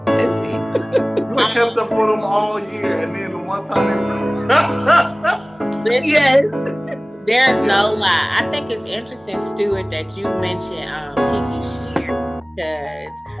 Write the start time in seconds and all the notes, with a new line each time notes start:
0.07 A1 A2 A3 C#4 E4 C#5
0.53 A3 C#4 E4 A4
0.98 A3 C#4 E4 C#5
1.91 A3 C#4 E4 E5
2.83 A3 C#4 E4 C#5
3.75 C#2 C#3 G#3 C#4 E4 B4
4.21 G#3 C#4 E4 B4
4.68 G#3 C#4 E4 B4
5.60 G#3 C#4 E4 G#4
6.52 G#3 C#4 E4 B4
7.47 F#1 F#2 A3 E4 F#4 C#5
8.40 A3 E4 F#4 C#5
9.33 A3 E4 F#4 G#4
10.24 A3 E4 F#4 C#5
11.17 C#2 C#3 B3 F4 G#4 C#5
12.08 B3 F4 G#4 C#5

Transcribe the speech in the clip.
that's it. you have kept up with them all year, and then the one time they. yes. There's yeah. no lie. I think it's interesting, Stuart, that you mentioned um, Kiki Sheard because